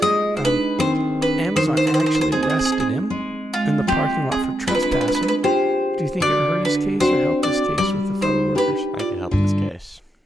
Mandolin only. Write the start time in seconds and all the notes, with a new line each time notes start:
0.02 D#5
0.37 C5
0.45 B4
0.80 C5
1.22 B4
1.56 C5
1.77 C5
1.87 C5
1.94 C5
2.00 C5
2.06 C5
2.15 C5
2.21 C5
2.32 G#4
2.43 G#4
2.50 G#4
2.59 G#4
2.65 G#4
2.72 G#4
2.80 G#4
3.54 F4
3.88 G4
4.32 G#4
4.68 B4
4.75 B4
4.82 B4
4.92 B4
5.01 B4
5.08 B4
5.15 B4
5.23 B4
5.28 B4
5.44 C5
6.22 D5
6.65 B4
7.00 C5
7.43 D5
7.78 D5
8.22 C5
8.58 B4
8.99 D5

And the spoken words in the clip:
Um, Amazon actually arrested him in the parking lot for trespassing. Do you think it hurt his case or helped his case with the fellow workers? I think it helped his case.